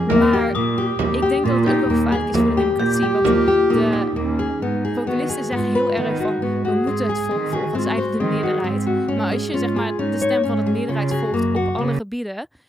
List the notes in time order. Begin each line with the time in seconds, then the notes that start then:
0.08 D#2 A#3 A#4, frame drum
0.33 G4
0.55 A#2 A#3 D#6
0.78 G4
0.99 D#2 A#3, frame drum
1.22 G4
1.44 A#2 A#3 F4
1.66 D#4 G4, frame drum
1.89 D#2 A#3
2.12 G#4
2.34 D#2 A#3 G4, frame drum
2.57 G4
2.79 A#2 A#3 G4
3.03 G4
3.25 D#2 A#3 F4, frame drum
3.48 G4
3.70 A#2 A#3 D#4, frame drum
3.93 G4, frame drum
4.16 D#2 A#3 C#4, frame drum
4.39 G#4
4.62 G#2 B3 D#4
4.85 G#4
5.07 D#3 B3 F#4
5.30 G#4
5.52 G#2 B3 F4
5.75 B4
5.97 D#3 B3 D#4
6.20 F#4
6.42 G#2 B3 F#4
6.65 F#4 G#4
6.87 G#2 C4
7.09 G#4
7.31 D#3 C4
7.53 F#4 G#4
7.75 G#2 C4 F#4
7.98 C5
8.20 D#3 C4 G#4
8.43 F#4
8.64 G#2 C4
8.87 F#4
9.08 G#2 C#4
9.32 G#4
9.53 G#2 C#4 F4
9.76 G#4
9.99 G#2 C#4 D#4
10.22 C#5
10.43 G#2 C#4
10.66 G#4
10.89 C#3 C#4 F4
11.11 F#4 G#4
11.34 F#2 A#3
11.56 F#4
11.79 C#3 A#3